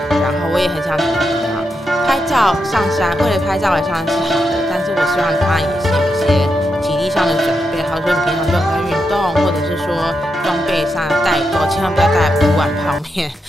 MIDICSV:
0, 0, Header, 1, 4, 480
1, 0, Start_track
1, 0, Tempo, 439560
1, 116, Time_signature, 7, 2, 24, 8
1, 14180, End_track
2, 0, Start_track
2, 0, Title_t, "Sitar"
2, 0, Program_c, 0, 104
2, 0, Note_on_c, 0, 69, 84
2, 115, Note_on_c, 0, 62, 69
2, 132, Note_off_c, 0, 69, 0
2, 797, Note_off_c, 0, 62, 0
2, 840, Note_on_c, 0, 74, 33
2, 1065, Note_off_c, 0, 74, 0
2, 1074, Note_on_c, 0, 64, 91
2, 1242, Note_on_c, 0, 65, 65
2, 1249, Note_off_c, 0, 64, 0
2, 1315, Note_on_c, 0, 64, 85
2, 1321, Note_off_c, 0, 65, 0
2, 1572, Note_on_c, 0, 74, 34
2, 1768, Note_off_c, 0, 64, 0
2, 1793, Note_off_c, 0, 74, 0
2, 1810, Note_on_c, 0, 74, 33
2, 2032, Note_off_c, 0, 74, 0
2, 2037, Note_on_c, 0, 65, 75
2, 2268, Note_on_c, 0, 64, 69
2, 2290, Note_off_c, 0, 65, 0
2, 2509, Note_on_c, 0, 67, 74
2, 2527, Note_off_c, 0, 64, 0
2, 2970, Note_off_c, 0, 67, 0
2, 2975, Note_on_c, 0, 69, 87
2, 3249, Note_on_c, 0, 74, 34
2, 3475, Note_off_c, 0, 74, 0
2, 3480, Note_on_c, 0, 62, 60
2, 3490, Note_off_c, 0, 69, 0
2, 3732, Note_on_c, 0, 74, 33
2, 3957, Note_off_c, 0, 74, 0
2, 3975, Note_on_c, 0, 74, 33
2, 4165, Note_off_c, 0, 62, 0
2, 4198, Note_off_c, 0, 74, 0
2, 4212, Note_on_c, 0, 74, 34
2, 4437, Note_off_c, 0, 74, 0
2, 4447, Note_on_c, 0, 64, 79
2, 4684, Note_off_c, 0, 64, 0
2, 4697, Note_on_c, 0, 64, 80
2, 4935, Note_on_c, 0, 74, 32
2, 5144, Note_off_c, 0, 64, 0
2, 5159, Note_off_c, 0, 74, 0
2, 5183, Note_on_c, 0, 74, 35
2, 5404, Note_off_c, 0, 74, 0
2, 5418, Note_on_c, 0, 74, 34
2, 5426, Note_on_c, 0, 65, 74
2, 5641, Note_off_c, 0, 74, 0
2, 5661, Note_on_c, 0, 64, 70
2, 5662, Note_on_c, 0, 74, 34
2, 5669, Note_off_c, 0, 65, 0
2, 5883, Note_off_c, 0, 74, 0
2, 5907, Note_off_c, 0, 64, 0
2, 5908, Note_on_c, 0, 67, 72
2, 5908, Note_on_c, 0, 74, 29
2, 6126, Note_off_c, 0, 74, 0
2, 6150, Note_on_c, 0, 74, 33
2, 6235, Note_off_c, 0, 67, 0
2, 6235, Note_on_c, 0, 65, 72
2, 6362, Note_off_c, 0, 74, 0
2, 6375, Note_on_c, 0, 74, 32
2, 6379, Note_off_c, 0, 65, 0
2, 6383, Note_on_c, 0, 69, 84
2, 6458, Note_off_c, 0, 69, 0
2, 6466, Note_on_c, 0, 71, 72
2, 6534, Note_off_c, 0, 71, 0
2, 6539, Note_on_c, 0, 69, 84
2, 6600, Note_off_c, 0, 74, 0
2, 6624, Note_on_c, 0, 74, 31
2, 6784, Note_on_c, 0, 64, 55
2, 6845, Note_off_c, 0, 74, 0
2, 6852, Note_off_c, 0, 64, 0
2, 6856, Note_on_c, 0, 62, 63
2, 6874, Note_off_c, 0, 69, 0
2, 7106, Note_on_c, 0, 74, 33
2, 7326, Note_off_c, 0, 74, 0
2, 7351, Note_on_c, 0, 74, 34
2, 7534, Note_off_c, 0, 62, 0
2, 7568, Note_off_c, 0, 74, 0
2, 7595, Note_on_c, 0, 74, 34
2, 7810, Note_off_c, 0, 74, 0
2, 7823, Note_on_c, 0, 64, 90
2, 8053, Note_off_c, 0, 64, 0
2, 8066, Note_on_c, 0, 64, 83
2, 8508, Note_off_c, 0, 64, 0
2, 8552, Note_on_c, 0, 74, 35
2, 8768, Note_off_c, 0, 74, 0
2, 8805, Note_on_c, 0, 65, 79
2, 9027, Note_on_c, 0, 64, 76
2, 9038, Note_off_c, 0, 65, 0
2, 9257, Note_on_c, 0, 67, 79
2, 9269, Note_off_c, 0, 64, 0
2, 9728, Note_off_c, 0, 67, 0
2, 9732, Note_on_c, 0, 69, 86
2, 9990, Note_on_c, 0, 74, 33
2, 10205, Note_off_c, 0, 74, 0
2, 10224, Note_on_c, 0, 62, 66
2, 10226, Note_off_c, 0, 69, 0
2, 10892, Note_off_c, 0, 62, 0
2, 10939, Note_on_c, 0, 74, 37
2, 11157, Note_off_c, 0, 74, 0
2, 11177, Note_on_c, 0, 74, 36
2, 11287, Note_on_c, 0, 65, 68
2, 11396, Note_off_c, 0, 74, 0
2, 11401, Note_on_c, 0, 64, 72
2, 11411, Note_off_c, 0, 65, 0
2, 11638, Note_on_c, 0, 74, 35
2, 11865, Note_off_c, 0, 74, 0
2, 11960, Note_off_c, 0, 64, 0
2, 12118, Note_on_c, 0, 65, 78
2, 12353, Note_on_c, 0, 64, 77
2, 12368, Note_off_c, 0, 65, 0
2, 12584, Note_on_c, 0, 67, 74
2, 12604, Note_off_c, 0, 64, 0
2, 12851, Note_on_c, 0, 74, 35
2, 13065, Note_off_c, 0, 67, 0
2, 13068, Note_off_c, 0, 74, 0
2, 13070, Note_on_c, 0, 69, 88
2, 13322, Note_on_c, 0, 74, 36
2, 13541, Note_off_c, 0, 74, 0
2, 13547, Note_on_c, 0, 62, 76
2, 13566, Note_off_c, 0, 69, 0
2, 13795, Note_on_c, 0, 74, 35
2, 14016, Note_off_c, 0, 74, 0
2, 14046, Note_on_c, 0, 74, 35
2, 14180, Note_off_c, 0, 62, 0
2, 14180, Note_off_c, 0, 74, 0
2, 14180, End_track
3, 0, Start_track
3, 0, Title_t, "Tanpura"
3, 0, Program_c, 1, 104
3, 0, Note_on_c, 1, 38, 52
3, 0, Note_on_c, 1, 45, 51
3, 0, Note_on_c, 1, 50, 55
3, 549, Note_off_c, 1, 38, 0
3, 553, Note_on_c, 1, 38, 57
3, 1235, Note_off_c, 1, 45, 0
3, 1239, Note_on_c, 1, 45, 55
3, 1899, Note_off_c, 1, 50, 0
3, 1899, Note_on_c, 1, 50, 52
3, 2558, Note_off_c, 1, 50, 0
3, 2558, Note_on_c, 1, 50, 54
3, 3221, Note_off_c, 1, 38, 0
3, 3226, Note_on_c, 1, 38, 55
3, 3888, Note_off_c, 1, 45, 0
3, 3892, Note_on_c, 1, 45, 56
3, 4568, Note_off_c, 1, 50, 0
3, 4568, Note_on_c, 1, 50, 52
3, 5236, Note_off_c, 1, 50, 0
3, 5236, Note_on_c, 1, 50, 55
3, 5899, Note_off_c, 1, 38, 0
3, 5903, Note_on_c, 1, 38, 53
3, 6562, Note_off_c, 1, 45, 0
3, 6567, Note_on_c, 1, 45, 53
3, 6865, Note_off_c, 1, 45, 0
3, 6865, Note_on_c, 1, 45, 49
3, 7528, Note_off_c, 1, 50, 0
3, 7528, Note_on_c, 1, 50, 56
3, 8204, Note_off_c, 1, 50, 0
3, 8204, Note_on_c, 1, 50, 54
3, 8851, Note_off_c, 1, 38, 0
3, 8855, Note_on_c, 1, 38, 60
3, 9515, Note_off_c, 1, 45, 0
3, 9515, Note_on_c, 1, 45, 53
3, 10177, Note_off_c, 1, 50, 0
3, 10177, Note_on_c, 1, 50, 61
3, 10850, Note_off_c, 1, 50, 0
3, 10850, Note_on_c, 1, 50, 54
3, 11505, Note_off_c, 1, 38, 0
3, 11509, Note_on_c, 1, 38, 58
3, 12154, Note_off_c, 1, 45, 0
3, 12159, Note_on_c, 1, 45, 58
3, 12824, Note_off_c, 1, 50, 0
3, 12824, Note_on_c, 1, 50, 64
3, 13474, Note_off_c, 1, 50, 0
3, 13474, Note_on_c, 1, 50, 59
3, 14132, Note_off_c, 1, 38, 0
3, 14136, Note_on_c, 1, 38, 57
3, 14180, Note_off_c, 1, 38, 0
3, 14180, Note_off_c, 1, 45, 0
3, 14180, Note_off_c, 1, 50, 0
3, 14180, End_track
4, 0, Start_track
4, 0, Title_t, "Tabla"
4, 115, Note_on_c, 9, 60, 91
4, 115, Note_on_c, 9, 64, 81
4, 225, Note_off_c, 9, 60, 0
4, 225, Note_off_c, 9, 64, 0
4, 593, Note_on_c, 9, 60, 68
4, 702, Note_off_c, 9, 60, 0
4, 1082, Note_on_c, 9, 60, 69
4, 1191, Note_off_c, 9, 60, 0
4, 1563, Note_on_c, 9, 63, 67
4, 1673, Note_off_c, 9, 63, 0
4, 2047, Note_on_c, 9, 60, 69
4, 2156, Note_off_c, 9, 60, 0
4, 2532, Note_on_c, 9, 62, 65
4, 2642, Note_off_c, 9, 62, 0
4, 2654, Note_on_c, 9, 62, 52
4, 2763, Note_off_c, 9, 62, 0
4, 2771, Note_on_c, 9, 37, 54
4, 2880, Note_off_c, 9, 37, 0
4, 2893, Note_on_c, 9, 62, 56
4, 3003, Note_off_c, 9, 62, 0
4, 3017, Note_on_c, 9, 60, 70
4, 3017, Note_on_c, 9, 64, 62
4, 3127, Note_off_c, 9, 60, 0
4, 3127, Note_off_c, 9, 64, 0
4, 3255, Note_on_c, 9, 62, 54
4, 3364, Note_off_c, 9, 62, 0
4, 3494, Note_on_c, 9, 60, 87
4, 3494, Note_on_c, 9, 64, 82
4, 3603, Note_off_c, 9, 60, 0
4, 3603, Note_off_c, 9, 64, 0
4, 3978, Note_on_c, 9, 60, 73
4, 4087, Note_off_c, 9, 60, 0
4, 4461, Note_on_c, 9, 60, 68
4, 4570, Note_off_c, 9, 60, 0
4, 4705, Note_on_c, 9, 60, 55
4, 4814, Note_off_c, 9, 60, 0
4, 4946, Note_on_c, 9, 63, 70
4, 5055, Note_off_c, 9, 63, 0
4, 5428, Note_on_c, 9, 60, 68
4, 5537, Note_off_c, 9, 60, 0
4, 5908, Note_on_c, 9, 60, 69
4, 5908, Note_on_c, 9, 64, 61
4, 6018, Note_off_c, 9, 60, 0
4, 6018, Note_off_c, 9, 64, 0
4, 6144, Note_on_c, 9, 64, 51
4, 6253, Note_off_c, 9, 64, 0
4, 6382, Note_on_c, 9, 60, 71
4, 6382, Note_on_c, 9, 64, 62
4, 6491, Note_off_c, 9, 60, 0
4, 6491, Note_off_c, 9, 64, 0
4, 6624, Note_on_c, 9, 62, 53
4, 6733, Note_off_c, 9, 62, 0
4, 6863, Note_on_c, 9, 60, 99
4, 6863, Note_on_c, 9, 64, 84
4, 6973, Note_off_c, 9, 60, 0
4, 6973, Note_off_c, 9, 64, 0
4, 7345, Note_on_c, 9, 60, 75
4, 7454, Note_off_c, 9, 60, 0
4, 7822, Note_on_c, 9, 60, 72
4, 7931, Note_off_c, 9, 60, 0
4, 8304, Note_on_c, 9, 63, 72
4, 8413, Note_off_c, 9, 63, 0
4, 8540, Note_on_c, 9, 60, 55
4, 8650, Note_off_c, 9, 60, 0
4, 8778, Note_on_c, 9, 60, 73
4, 8887, Note_off_c, 9, 60, 0
4, 9259, Note_on_c, 9, 63, 70
4, 9259, Note_on_c, 9, 64, 65
4, 9368, Note_off_c, 9, 63, 0
4, 9368, Note_off_c, 9, 64, 0
4, 9738, Note_on_c, 9, 60, 68
4, 9848, Note_off_c, 9, 60, 0
4, 10214, Note_on_c, 9, 60, 94
4, 10214, Note_on_c, 9, 64, 90
4, 10323, Note_off_c, 9, 60, 0
4, 10323, Note_off_c, 9, 64, 0
4, 10696, Note_on_c, 9, 60, 74
4, 10805, Note_off_c, 9, 60, 0
4, 11173, Note_on_c, 9, 60, 72
4, 11282, Note_off_c, 9, 60, 0
4, 11654, Note_on_c, 9, 63, 69
4, 11764, Note_off_c, 9, 63, 0
4, 12128, Note_on_c, 9, 60, 75
4, 12237, Note_off_c, 9, 60, 0
4, 12607, Note_on_c, 9, 60, 69
4, 12607, Note_on_c, 9, 64, 65
4, 12716, Note_off_c, 9, 60, 0
4, 12716, Note_off_c, 9, 64, 0
4, 12843, Note_on_c, 9, 64, 51
4, 12952, Note_off_c, 9, 64, 0
4, 13082, Note_on_c, 9, 60, 71
4, 13082, Note_on_c, 9, 64, 65
4, 13191, Note_off_c, 9, 60, 0
4, 13191, Note_off_c, 9, 64, 0
4, 13322, Note_on_c, 9, 64, 50
4, 13431, Note_off_c, 9, 64, 0
4, 13555, Note_on_c, 9, 60, 92
4, 13555, Note_on_c, 9, 64, 87
4, 13665, Note_off_c, 9, 60, 0
4, 13665, Note_off_c, 9, 64, 0
4, 14033, Note_on_c, 9, 60, 71
4, 14142, Note_off_c, 9, 60, 0
4, 14180, End_track
0, 0, End_of_file